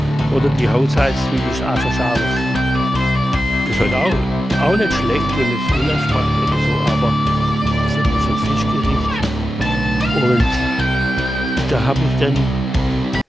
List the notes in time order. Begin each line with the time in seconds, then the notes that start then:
Already playing: D2 A2 D3 A3 F#4
0.19 A1 A2 D3 A3 F#4, ride
0.57 D3 A3 F#4, ride
0.96 C2 C3 G3 C4 E4 G4 C5, kick, crash
1.36 C2 C4 E4 G4 C5, ride
1.76 C2 C4 E4 G4 C5 A5, ride
2.15 C2 C4 E4 G4 C5 G5, snare, ride
2.37 A5
2.55 C2 C4 E4 G4 C5 G5, ride
2.76 D5
2.93 C2 C4 E4 G4 C5, ride
3.15 D5
3.33 C2 C3 G3 C4 E4 G4 C5 C6, kick, ride
3.71 G1 C4 E4 G4 C5, ride
4.11 C2 C4 E4 G4 C5, kick, ride
4.49 C2 C4 E4 G4 C5, snare, ride
4.54 G5
4.90 G1 C4 E4 G4 C5 D5, ride
5.29 C4 E4 G4 C5, ride
5.33 C5
5.68 D1 D2 A2 D3 A3 F#4 F5, kick, crash
6.09 D1 D5, ride
6.47 D1, ride
6.52 C5
6.87 D2 D5, snare, ride
7.25 D1, ride
7.63 D1, ride
8.04 D1 D2 A2 D3 A3 F#4, kick, ride
8.43 A1, ride
8.84 D1, kick, ride
9.20 D1, snare, ride
9.59 B1 A5, ride
10.00 F5, ride
10.39 C2 C3 G3 C4 E4 G4 C5 A5, kick, crash
10.78 C2 G5, ride
11.17 C2, ride
11.57 C2, snare, ride
11.96 C2, ride
12.35 C2, ride
12.74 C2 C3 G3 C4 E4 G4 C5, kick, ride
13.13 G1 B5, ride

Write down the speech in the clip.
oder die Haushaltszwiebel ist einfach scharf. Das ist halt auch, auch nicht schlecht, wenn man es Gulasch macht oder so, aber für, für ein Fischgericht. Und da habe ich dann